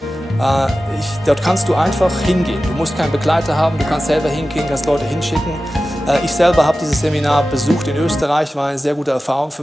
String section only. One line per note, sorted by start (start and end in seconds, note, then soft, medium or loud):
0.00 0.66 A#3 soft
0.00 0.66 D#4 soft
0.00 0.65 F4 medium
0.69 3.78 G#3 soft
0.69 6.88 G#4 soft
0.69 3.78 A#4 medium
0.69 6.88 C5 soft
0.69 3.78 D#5 medium
3.81 6.90 A#3 medium
3.81 6.89 F4 medium
3.81 6.90 A#4 medium
6.93 8.22 C4 medium
6.93 8.22 D#4 medium
6.93 8.22 G#4 medium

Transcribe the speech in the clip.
Äh, ich, dort kannst du einfach hingehen. Du musst keinen Begleiter haben, du kannst selber hingehen, kannst Leute hinschicken. Äh, ich selber habe dieses Seminar besucht in Österreich, war eine sehr gute Erfahrung für